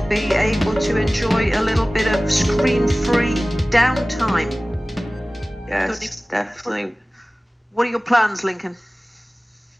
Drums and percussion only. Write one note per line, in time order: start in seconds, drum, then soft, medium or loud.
0.16 open hi-hat medium
0.30 closed hi-hat medium
0.30 low woodblock medium
0.53 closed hi-hat medium
0.61 kick loud
0.61 snare loud
0.61 open hi-hat medium
0.76 low woodblock medium
0.84 closed hi-hat medium
1.07 kick loud
1.07 open hi-hat medium
1.22 closed hi-hat medium
1.30 snare loud
1.30 closed hi-hat medium
1.44 kick medium
1.53 open hi-hat medium
1.68 closed hi-hat soft
1.76 kick loud
1.76 closed hi-hat medium
1.99 open hi-hat medium
2.13 closed hi-hat medium
2.13 low woodblock medium
2.36 closed hi-hat medium
2.44 kick medium
2.44 open hi-hat medium
2.59 closed hi-hat soft
2.59 low woodblock medium
2.67 closed hi-hat medium
2.90 kick loud
2.90 open hi-hat medium
3.05 closed hi-hat medium
3.13 snare loud
3.13 closed hi-hat medium
3.36 open hi-hat medium
3.51 closed hi-hat soft
3.59 kick loud
3.59 closed hi-hat medium
3.96 closed hi-hat medium
3.96 low woodblock medium
4.20 closed hi-hat medium
4.28 snare loud
4.51 closed hi-hat medium
4.74 kick loud
4.89 closed hi-hat medium
4.97 snare loud
4.97 closed hi-hat medium
5.35 closed hi-hat soft
5.42 kick loud
5.42 closed hi-hat medium
5.80 closed hi-hat medium
5.80 low woodblock medium
6.03 closed hi-hat medium
6.35 closed hi-hat soft
6.57 kick loud
6.57 low woodblock soft
6.72 closed hi-hat medium
6.80 snare loud
6.80 closed hi-hat medium
7.18 closed hi-hat soft